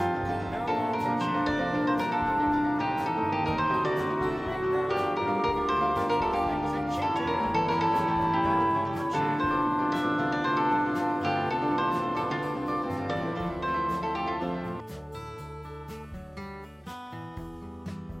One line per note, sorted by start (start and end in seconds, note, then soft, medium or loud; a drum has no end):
0.00 0.16 F2 loud
0.00 0.12 F3 medium
0.00 0.23 C4 medium
0.00 0.23 D#4 medium
0.00 0.40 F4 medium
0.00 0.38 G4 medium
0.00 0.24 A4 medium
0.00 0.14 A4 medium
0.00 0.13 C5 medium
0.00 0.13 F5 medium
0.14 0.59 C2 medium
0.14 0.65 C3 medium
0.14 0.27 D#4 medium
0.14 0.27 A4 medium
0.14 0.27 C5 medium
0.14 0.27 F5 medium
0.28 0.64 C4 medium
0.28 0.64 D#4 medium
0.28 0.64 A4 medium
0.28 0.40 A4 soft
0.28 0.41 C5 soft
0.28 0.40 F5 soft
0.40 0.53 D#4 medium
0.40 0.53 A4 medium
0.40 0.52 C5 medium
0.40 0.51 F5 medium
0.52 0.66 A4 soft
0.52 0.66 C5 soft
0.52 0.65 F5 soft
0.67 1.01 A#1 medium
0.67 1.18 A#3 medium
0.67 0.83 D4 medium
0.67 2.81 D4 medium
0.67 0.92 A4 medium
0.67 0.83 A4 medium
0.67 0.83 C5 medium
0.67 0.93 D5 medium
0.67 0.93 F5 medium
0.67 0.93 A#5 medium
0.93 1.29 D4 medium
0.93 1.29 A4 medium
0.93 1.18 A#4 medium
0.93 1.29 C5 medium
0.93 muted cavaquinho stroke soft
1.06 1.18 A#2 medium
1.06 1.33 D5 medium
1.06 1.32 F5 medium
1.06 1.32 A#5 medium
1.20 1.54 F2 medium
1.20 1.71 F3 medium
1.20 1.48 C5 loud
1.34 1.56 D4 medium
1.34 1.56 A4 medium
1.34 1.56 C5 medium
1.34 1.46 D5 soft
1.34 1.46 F5 soft
1.34 1.46 A#5 medium
1.46 1.59 A4 soft
1.46 1.83 D5 loud
1.46 1.59 D5 medium
1.46 1.59 F5 medium
1.46 1.58 A#5 medium
1.58 1.71 F2 loud
1.58 1.68 D4 medium
1.58 1.68 A4 medium
1.58 1.69 C5 medium
1.58 1.73 D5 medium
1.58 1.72 F5 medium
1.58 1.72 A#5 medium
1.73 2.28 A#1 loud
1.73 2.23 A#3 medium
1.73 1.95 D4 medium
1.73 1.85 A4 medium
1.73 1.95 A4 medium
1.73 1.96 C5 medium
1.73 1.86 D5 medium
1.73 1.86 F5 medium
1.73 1.86 A#5 medium
1.87 1.92 C5 medium
1.87 1.98 D5 soft
1.87 1.99 F5 soft
1.87 1.99 A#5 soft
1.99 2.24 D4 medium
1.99 2.24 A4 medium
1.99 2.11 A#4 medium
1.99 2.24 C5 medium
1.99 muted cavaquinho stroke soft
2.11 2.49 A4 medium
2.11 2.25 D5 medium
2.11 2.25 F5 medium
2.11 2.24 A#5 medium
2.26 2.71 G#1 loud
2.26 2.76 F3 medium
2.26 2.38 A4 medium
2.26 2.39 D5 medium
2.26 2.39 F5 medium
2.26 2.39 A#5 medium
2.39 2.75 D4 medium
2.39 2.75 A4 medium
2.39 2.75 C5 medium
2.39 2.52 D5 soft
2.39 2.52 F5 soft
2.39 2.52 A#5 soft
2.52 2.64 A4 medium
2.52 2.65 D5 medium
2.52 2.64 F5 medium
2.52 2.63 A#5 medium
2.64 2.78 D5 soft
2.64 2.78 F5 soft
2.64 2.77 A#5 soft
2.79 3.13 A1 loud
2.79 3.29 A2 medium
2.79 3.01 G3 medium
2.79 3.01 C4 medium
2.79 3.86 D#4 loud
2.79 3.02 D#4 medium
2.79 3.05 G4 medium
2.79 3.03 A4 medium
2.79 3.04 C5 medium
2.79 3.04 D#5 medium
2.79 3.04 G5 medium
3.04 3.40 G3 medium
3.04 3.41 C4 medium
3.04 3.41 D#4 medium
3.04 3.30 A4 medium
3.04 muted cavaquinho stroke soft
3.16 3.29 A2 medium
3.16 3.44 C5 medium
3.16 3.43 D#5 medium
3.16 3.43 G5 medium
3.32 3.66 D#2 loud
3.32 3.82 A2 medium
3.32 3.44 G4 medium
3.45 3.68 G3 medium
3.45 3.68 C4 medium
3.45 3.68 D#4 medium
3.45 3.58 A#4 medium
3.45 3.57 C5 soft
3.45 3.58 D#5 soft
3.45 3.57 G5 medium
3.57 3.70 A4 medium
3.57 3.84 C5 loud
3.57 3.70 C5 medium
3.57 3.69 D#5 medium
3.57 3.68 G5 medium
3.69 3.82 A1 medium
3.69 4.06 A3 medium
3.69 4.06 C4 medium
3.69 4.06 F#4 medium
3.69 3.84 C5 medium
3.69 3.83 D#5 medium
3.69 3.83 G5 medium
3.84 4.39 D2 loud
3.84 4.35 D3 medium
3.84 3.97 D4 medium
3.84 4.30 F#4 medium
3.84 3.97 A4 medium
3.84 3.97 C5 medium
3.84 4.60 D5 loud
3.84 3.97 F#5 medium
3.99 4.09 A4 soft
3.99 4.10 C5 soft
3.99 4.10 F#5 soft
4.10 4.46 A3 soft
4.10 4.46 C4 medium
4.10 4.46 F#4 medium
4.10 muted cavaquinho stroke soft
4.22 4.36 A4 medium
4.22 4.36 C5 medium
4.22 4.35 F#5 medium
4.30 4.39 F4 medium
4.37 4.82 A1 medium
4.37 4.88 A2 medium
4.37 4.49 D4 medium
4.37 4.89 F#4 loud
4.37 4.50 A4 medium
4.37 4.50 C5 medium
4.37 4.49 F#5 medium
4.51 4.86 A3 medium
4.51 4.86 C4 medium
4.51 4.87 F#4 medium
4.51 4.62 A4 soft
4.51 4.62 C5 soft
4.51 4.63 F#5 soft
4.62 4.75 D4 medium
4.62 4.75 A4 medium
4.62 4.74 C5 medium
4.62 4.74 F#5 medium
4.75 4.89 A4 soft
4.75 4.88 C5 soft
4.75 4.88 F#5 medium
4.89 5.24 G1 loud
4.89 5.40 G3 medium
4.89 5.12 D4 medium
4.89 5.13 F4 medium
4.89 5.14 G4 medium
4.89 6.70 G4 loud
4.89 5.16 G4 medium
4.89 5.14 A#4 medium
4.89 5.13 A#4 medium
4.89 5.15 D5 medium
4.89 5.15 F5 medium
5.16 5.41 D4 medium
5.16 5.41 F4 medium
5.16 5.42 A#4 medium
5.16 5.41 A#4 medium
5.16 muted cavaquinho stroke soft
5.28 5.40 G2 medium
5.28 5.55 A#4 medium
5.28 5.55 D5 medium
5.28 5.54 F5 medium
5.43 5.77 D2 medium
5.43 5.93 D3 medium
5.43 5.51 A#4 medium
5.56 5.79 D4 medium
5.56 5.79 F4 medium
5.56 5.79 A#4 medium
5.56 5.68 A#4 soft
5.56 5.69 D5 soft
5.56 5.68 F5 medium
5.68 5.81 G4 medium
5.68 5.81 A#4 medium
5.68 6.06 C5 loud
5.68 5.81 D5 medium
5.68 5.80 F5 medium
5.81 5.93 D2 loud
5.81 5.91 D4 medium
5.81 5.91 F4 medium
5.81 5.91 A#4 medium
5.81 5.95 A#4 medium
5.81 5.95 D5 medium
5.81 5.94 F5 medium
5.96 6.50 G1 loud
5.96 6.46 G3 medium
5.96 6.18 D4 medium
5.96 6.18 F4 medium
5.96 6.08 G4 medium
5.96 6.08 A#4 medium
5.96 6.19 A#4 medium
5.96 6.09 D5 medium
5.96 6.08 F5 medium
6.09 6.21 A#4 medium
6.09 6.21 A#4 soft
6.09 6.21 D5 soft
6.09 6.22 F5 medium
6.22 6.57 D4 medium
6.22 6.58 F4 medium
6.22 6.33 A4 medium
6.22 6.58 A#4 medium
6.22 muted cavaquinho stroke soft
6.33 6.71 G4 medium
6.33 6.48 A#4 medium
6.33 6.47 D5 medium
6.33 6.47 F5 medium
6.49 6.94 G#1 loud
6.49 6.99 D3 medium
6.49 6.61 G4 soft
6.49 6.61 A#4 medium
6.49 6.62 D5 medium
6.49 6.62 F5 medium
6.63 6.98 D4 medium
6.63 6.98 F4 medium
6.63 6.98 A#4 medium
6.63 6.74 A#4 soft
6.63 6.75 D5 soft
6.63 6.75 F5 soft
6.75 6.87 G4 medium
6.75 6.87 A#4 medium
6.75 6.87 D5 medium
6.75 6.86 F5 medium
6.87 7.01 A#4 soft
6.87 7.00 D5 medium
6.87 7.00 F5 soft
7.01 7.35 A1 medium
7.01 7.52 A2 medium
7.01 7.24 G3 medium
7.01 7.24 C#4 medium
7.01 9.09 E4 loud
7.01 7.24 E4 medium
7.01 7.26 G4 medium
7.01 7.14 A4 medium
7.01 7.27 A4 medium
7.01 7.27 C#5 medium
7.01 7.27 G5 medium
7.16 7.29 C#5 medium
7.27 7.53 G3 medium
7.27 7.53 C#4 medium
7.27 7.53 E4 medium
7.27 7.52 A#4 medium
7.27 muted cavaquinho stroke soft
7.40 7.52 A2 medium
7.40 7.67 A4 medium
7.40 7.66 C#5 medium
7.40 7.66 G5 medium
7.54 7.88 E2 loud
7.54 8.05 E3 medium
7.54 7.68 A4 medium
7.68 7.90 G3 medium
7.68 7.90 C#4 medium
7.68 7.90 E4 medium
7.68 7.80 A4 soft
7.68 7.80 A#4 medium
7.68 7.80 C#5 soft
7.68 7.80 G5 soft
7.80 7.93 G4 medium
7.80 8.35 A4 medium
7.80 7.93 A4 medium
7.80 7.92 C#5 medium
7.80 7.91 G5 medium
7.93 8.05 E2 loud
7.93 8.02 G3 medium
7.93 8.02 C#4 medium
7.93 8.03 E4 medium
7.93 8.06 A4 medium
7.93 8.06 C#5 medium
7.93 8.05 G5 medium
8.07 8.62 A1 loud
8.07 8.57 A2 medium
8.07 8.23 G3 medium
8.07 8.23 C#4 medium
8.07 8.23 E4 medium
8.07 8.19 G4 medium
8.07 8.20 A4 medium
8.07 8.20 C#5 medium
8.07 8.20 G5 medium
8.21 8.33 A4 soft
8.21 8.33 C#5 soft
8.21 8.33 G5 soft
8.33 8.69 G3 medium
8.33 8.69 C#4 medium
8.33 8.69 E4 medium
8.33 8.83 G4 medium
8.33 muted cavaquinho stroke soft
8.45 8.59 A4 medium
8.45 8.59 C#5 medium
8.45 8.58 G5 medium
8.60 9.05 C#2 loud
8.60 9.11 E3 medium
8.60 8.72 G4 medium
8.60 8.72 A4 medium
8.60 8.73 C#5 medium
8.60 8.72 G5 medium
8.74 9.09 G3 medium
8.74 9.09 C#4 medium
8.74 9.09 E4 medium
8.74 8.85 A4 soft
8.74 8.85 C#5 soft
8.74 8.86 G5 soft
8.85 8.98 G4 medium
8.85 8.98 A4 medium
8.85 8.98 C#5 medium
8.85 8.97 G5 medium
8.98 9.12 A4 soft
8.98 9.11 C#5 soft
8.98 9.11 G5 soft
9.13 9.47 D2 medium
9.13 9.63 D3 medium
9.13 9.29 G3 medium
9.13 9.29 C4 medium
9.13 12.52 D4 loud
9.13 9.37 F4 medium
9.13 9.29 F4 medium
9.13 9.37 A4 medium
9.13 9.41 A4 medium
9.13 9.38 C5 medium
9.13 9.38 D5 medium
9.38 9.64 G3 medium
9.38 9.64 C4 medium
9.38 9.64 F4 medium
9.38 9.94 C5 medium
9.38 muted cavaquinho stroke soft
9.51 9.63 D3 medium
9.51 9.78 A4 medium
9.51 9.78 C5 medium
9.51 9.77 D5 medium
9.66 10.00 A1 medium
9.66 10.16 A2 medium
9.79 10.02 G3 medium
9.79 10.02 C4 medium
9.79 10.02 F4 medium
9.79 9.90 A4 soft
9.79 9.91 C5 soft
9.79 9.91 D5 medium
9.91 10.04 F4 soft
9.91 10.04 A4 medium
9.91 10.03 C5 medium
9.91 10.02 D5 medium
9.91 10.29 E5 loud
10.03 10.16 A1 loud
10.03 10.14 G3 medium
10.03 10.14 C4 medium
10.03 10.14 F4 medium
10.03 10.17 A4 medium
10.03 10.17 C5 medium
10.03 10.16 D5 medium
10.18 10.73 D2 loud
10.18 10.69 D3 medium
10.18 10.41 G3 medium
10.18 10.41 C4 medium
10.18 10.30 F4 medium
10.18 10.41 F4 medium
10.18 10.31 A4 medium
10.18 10.31 C5 medium
10.18 10.30 D5 medium
10.31 10.43 A4 soft
10.31 10.43 C5 soft
10.31 10.43 D5 soft
10.31 10.44 D5 medium
10.44 10.70 G3 medium
10.44 10.70 C4 medium
10.44 10.70 F4 medium
10.44 10.57 C5 medium
10.44 muted cavaquinho stroke soft
10.56 10.94 A4 medium
10.56 10.70 A4 medium
10.56 10.70 C5 medium
10.56 10.69 D5 medium
10.71 11.17 A1 loud
10.71 11.22 A2 medium
10.71 10.83 F4 medium
10.71 10.84 A4 medium
10.71 10.84 C5 medium
10.71 10.84 D5 medium
10.85 11.20 G3 medium
10.85 11.21 C4 medium
10.85 11.21 F4 medium
10.85 10.96 A4 soft
10.85 10.96 C5 soft
10.85 10.97 D5 soft
10.96 11.09 F4 medium
10.96 11.10 A4 medium
10.96 11.08 C5 medium
10.96 11.07 D5 medium
11.08 11.22 A4 soft
11.08 11.22 C5 soft
11.08 11.22 D5 soft
11.23 11.58 D2 loud
11.23 11.75 D3 medium
11.23 11.47 G3 medium
11.23 11.47 C4 medium
11.23 11.48 F4 medium
11.23 11.47 F4 medium
11.23 11.49 G4 medium
11.23 11.49 A4 medium
11.23 11.49 C5 medium
11.23 11.50 D5 medium
11.50 11.86 G3 medium
11.50 11.86 C4 medium
11.50 11.86 F4 medium
11.50 11.75 A4 medium
11.50 muted cavaquinho stroke soft
11.62 11.74 D3 medium
11.62 11.89 A4 medium
11.62 11.89 C5 medium
11.62 11.88 D5 medium
11.77 12.11 A1 loud
11.77 12.28 A2 medium
11.77 12.14 C5 loud
11.90 12.39 G3 medium
11.90 12.39 C4 medium
11.90 12.40 F4 medium
11.90 12.02 A4 soft
11.90 12.02 C5 soft
11.90 12.02 D5 medium
12.02 12.15 F4 soft
12.02 12.15 A4 medium
12.02 12.15 C5 medium
12.02 12.14 D5 medium
12.15 12.27 A1 medium
12.15 12.21 A4 medium
12.15 12.29 A4 medium
12.15 12.29 C5 medium
12.15 12.28 D5 medium
12.30 12.55 D2 loud
12.30 12.80 D3 medium
12.30 12.42 F4 medium
12.30 13.06 F4 medium
12.30 12.42 A4 medium
12.30 12.43 C5 medium
12.30 12.42 D5 medium
12.43 12.55 A4 soft
12.43 12.55 C5 soft
12.43 12.55 D5 soft
12.56 12.80 C2 loud
12.56 12.81 G3 soft
12.56 12.81 C4 medium
12.56 12.81 F4 medium
12.56 muted cavaquinho stroke soft
12.68 12.82 A4 medium
12.68 12.82 C5 medium
12.68 12.81 D5 medium
12.82 13.07 D2 medium
12.82 13.33 A2 medium
12.82 13.32 C4 medium
12.82 12.95 F4 medium
12.82 12.95 A4 medium
12.82 12.95 C5 medium
12.82 12.95 D5 medium
12.97 13.19 G3 medium
12.97 13.19 C4 medium
12.97 13.19 F4 medium
12.97 13.08 A4 soft
12.97 13.08 C5 soft
12.97 13.09 D5 soft
13.08 13.33 E2 medium
13.08 13.21 F4 medium
13.08 13.21 A4 medium
13.08 13.20 C5 medium
13.08 13.62 D5 loud
13.08 13.20 D5 medium
13.21 13.57 A3 medium
13.21 13.58 C4 medium
13.21 13.58 E4 medium
13.21 13.35 A4 soft
13.21 13.34 C5 soft
13.21 13.34 D5 soft
13.35 13.81 F2 medium
13.35 13.86 F3 medium
13.35 13.48 F4 medium
13.35 13.48 A4 medium
13.35 13.48 C5 medium
13.35 13.48 E5 medium
13.50 13.75 A4 soft
13.50 13.74 C5 soft
13.50 13.73 E5 soft
13.62 13.99 C5 medium
13.74 13.97 A3 medium
13.74 13.98 C4 medium
13.74 13.98 E4 medium
13.74 14.01 A4 soft
13.74 14.01 C5 medium
13.74 14.00 E5 medium
13.89 14.34 F2 medium
13.89 14.39 C3 medium
14.02 14.38 A3 medium
14.02 14.38 C4 medium
14.02 14.38 E4 medium
14.02 14.15 A4 medium
14.02 14.13 A4 soft
14.02 14.14 C5 soft
14.02 14.14 E5 soft
14.14 14.27 F4 medium
14.14 14.27 G4 medium
14.14 14.27 A4 soft
14.14 14.26 C5 medium
14.14 14.25 E5 medium
14.26 14.80 F4 medium
14.26 14.41 A4 soft
14.26 14.40 C5 medium
14.26 14.40 E5 medium
14.41 14.76 F2 loud
14.41 14.80 F3 medium
14.41 14.77 A3 medium
14.41 14.77 C4 medium
14.41 14.54 F4 medium
14.41 14.54 A4 medium
14.41 14.54 C5 medium
14.41 14.53 E5 medium
14.54 14.66 A4 soft
14.54 14.67 C5 soft
14.54 14.67 E5 soft
14.67 muted cavaquinho stroke soft